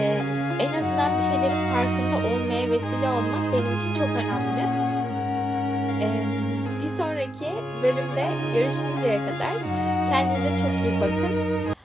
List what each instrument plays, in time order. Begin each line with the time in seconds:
Already playing: cello C#3, viola C#4, violin A#4 G#5
0.18 viola C#4, violin G#4 F5
0.50 viola F4
0.82 cello F#2, viola D#4, violin F#4 F#5
1.49 violin F5
1.83 violin D#5
2.15 violin A#4
2.50 violin A#4
2.82 cello G#2, viola D#4, violin G#4 C5
3.55 viola F4, violin G#4 G#5
3.95 viola D#4
4.30 cello A#2, viola C#4, violin F#5
5.09 cello G#2, viola C#4, violin A#4 F#5
5.89 violin F5
6.66 viola C4, violin G#4
7.42 cello C#3, viola F4, violin G#4 C#5
8.23 viola D#4, violin F4 G#5
8.96 viola C#4, violin G#4 F5
9.31 viola F4
9.65 cello F#2, viola D#4, violin F#4 F#5
10.33 viola C#4, violin A#4 F5
10.68 violin D#5
11.01 viola D#4
11.33 viola D#4
11.67 cello G#2, violin G#4 C5